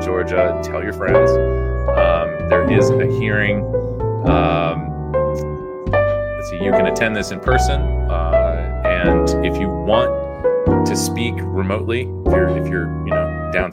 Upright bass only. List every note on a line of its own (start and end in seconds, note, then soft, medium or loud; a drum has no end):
0.00 1.04 E2 medium
1.08 2.10 B1 medium
2.14 2.39 D2 medium
2.40 2.65 E2 medium
2.68 3.96 A1 medium
4.00 4.25 A2 medium
4.27 5.56 D2 medium
5.60 muted upright bass stroke soft
5.86 7.15 G1 medium
7.20 muted upright bass stroke soft
7.46 9.02 B1 medium
9.05 10.35 C#2 medium
10.39 muted upright bass stroke soft
10.66 12.22 F#2 medium
12.26 13.55 D#2 medium
13.59 13.64 E2 medium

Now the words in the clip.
Georgia, tell your friends. Um, there is a hearing. Um, let's see, you can attend this in person. Uh, and if you want to speak remotely, if you're if you're you know down